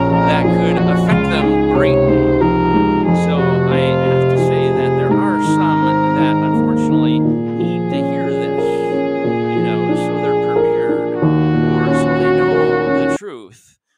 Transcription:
0.00 1.06 A#1 medium
0.00 1.10 A#1 medium
0.00 0.11 F2 soft
0.00 0.31 C#4 soft
0.00 0.11 A#4 medium
0.11 0.64 F2 soft
0.11 0.43 A#4 medium
0.44 0.97 F3 medium
0.44 0.78 G#4 medium
0.77 1.10 F2 soft
0.77 1.09 F#4 medium
1.09 3.08 C#2 medium
1.09 3.02 C#2 medium
1.09 1.43 F4 medium
1.42 1.95 G#2 soft
1.42 1.77 G#4 medium
1.75 2.27 C3 soft
1.75 2.10 C#5 medium
2.08 2.60 G#2 soft
2.08 2.42 C5 medium
2.41 2.93 F3 soft
2.41 3.05 A#4 soft
2.74 3.06 G#2 soft
3.06 5.11 F1 medium
3.06 5.06 F2 medium
3.06 3.37 G#4 medium
3.38 3.92 C3 soft
3.38 3.73 F#4 soft
3.71 4.25 C4 soft
3.71 4.39 F4 soft
4.05 4.60 C3 soft
4.39 4.95 F3 soft
4.39 5.12 G#4 soft
4.75 5.10 C3 soft
5.09 7.24 G#1 soft
5.09 7.20 G#2 soft
5.09 7.04 A#4 soft
5.45 6.03 D#3 soft
5.81 6.39 C4 soft
6.18 6.75 D#3 soft
6.53 7.10 A#3 soft
6.89 7.24 D#3 soft
7.24 9.19 A#2 soft
7.24 11.16 G#4 soft
7.60 8.12 F3 soft
7.91 8.44 C#4 soft
8.25 8.77 G#4 soft
8.58 9.10 A#4 soft
8.91 9.23 C#4 soft
9.24 11.17 A#2 soft
9.56 10.09 F3 soft
9.89 10.42 D4 soft
10.23 10.75 G#4 soft
10.56 11.08 A#4 soft
10.89 11.21 D4 soft
11.20 13.16 D#2 soft
11.20 13.16 F#4 medium
11.53 12.06 A#2 soft
11.86 12.39 C#4 soft
12.19 12.73 F#4 soft
12.52 13.07 A#4 soft
12.86 13.16 C#4 soft

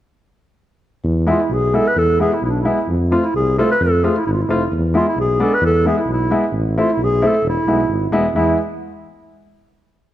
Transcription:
1.04 1.31 E2 medium
1.27 1.38 G#3 medium
1.27 1.39 B3 medium
1.27 1.39 E4 medium
1.27 1.42 F4 medium
1.41 1.55 E4 medium
1.50 1.77 B1 medium
1.50 1.77 G#4 medium
1.73 1.85 G#3 medium
1.73 1.85 B3 soft
1.73 1.85 E4 medium
1.73 1.89 A4 medium
1.87 2.00 B4 medium
1.96 2.23 E2 medium
1.96 2.20 A4 loud
2.19 2.31 G#3 medium
2.19 2.31 B3 medium
2.19 2.31 E4 medium
2.19 2.35 G#4 medium
2.34 2.44 E4 medium
2.42 2.70 B1 medium
2.42 2.49 E4 medium
2.48 2.60 D4 medium
2.59 2.89 E4 medium
2.65 2.77 G#3 medium
2.65 2.77 B3 medium
2.65 2.77 E4 medium
2.88 3.16 F2 medium
3.11 3.23 A3 medium
3.11 3.23 C4 soft
3.11 3.25 F4 medium
3.11 3.23 F4 medium
3.24 3.35 E4 medium
3.35 3.62 C2 medium
3.35 3.56 G#4 medium
3.58 3.69 A3 medium
3.58 3.69 C4 medium
3.58 3.70 F4 medium
3.58 3.68 A4 medium
3.71 3.84 B4 medium
3.80 4.08 F2 medium
3.80 4.06 A4 medium
4.04 4.15 A3 medium
4.04 4.15 C4 medium
4.04 4.15 F4 medium
4.04 4.18 G#4 medium
4.17 4.26 E4 medium
4.26 4.47 G#1 medium
4.26 4.35 E4 medium
4.33 4.43 F4 medium
4.41 4.72 E4 medium
4.48 4.69 F1 medium
4.48 4.60 A3 medium
4.48 4.60 C4 medium
4.48 4.61 F4 medium
4.72 4.99 E2 medium
4.94 5.05 G#3 medium
4.94 5.06 B3 soft
4.94 5.06 E4 medium
4.94 5.06 F4 medium
5.09 5.18 E4 medium
5.16 5.43 B1 medium
5.20 5.45 G#4 medium
5.40 5.51 G#3 medium
5.40 5.51 B3 medium
5.40 5.51 D4 medium
5.40 5.55 A4 medium
5.54 5.64 B4 medium
5.61 5.89 E2 medium
5.66 5.85 A4 medium
5.85 5.97 G#3 medium
5.85 5.97 B3 medium
5.85 5.97 E4 medium
5.85 5.97 G#4 medium
5.99 6.08 E4 medium
6.06 6.34 B1 medium
6.13 6.53 E4 medium
6.31 6.42 G#3 medium
6.31 6.42 B3 medium
6.31 6.43 E4 medium
6.52 6.80 A1 medium
6.78 6.88 A3 medium
6.78 6.88 C4 medium
6.78 6.88 E4 medium
6.78 6.94 F4 medium
6.93 7.05 E4 medium
6.97 7.25 B1 medium
7.04 7.29 G#4 medium
7.22 7.33 A3 medium
7.22 7.33 C4 medium
7.22 7.33 E4 medium
7.27 7.47 A4 medium
7.42 7.57 E1 medium
7.50 8.11 E4 medium
7.65 7.86 B1 medium
7.65 7.79 G#3 medium
7.65 7.79 B3 medium
7.65 7.79 E4 medium
7.88 8.09 G#1 medium
8.10 8.32 E1 medium
8.10 8.24 G#3 medium
8.10 8.24 B3 medium
8.10 8.24 E4 medium
8.34 8.55 E2 medium
8.34 8.57 G#3 medium
8.34 8.57 B3 medium
8.34 8.57 E4 medium

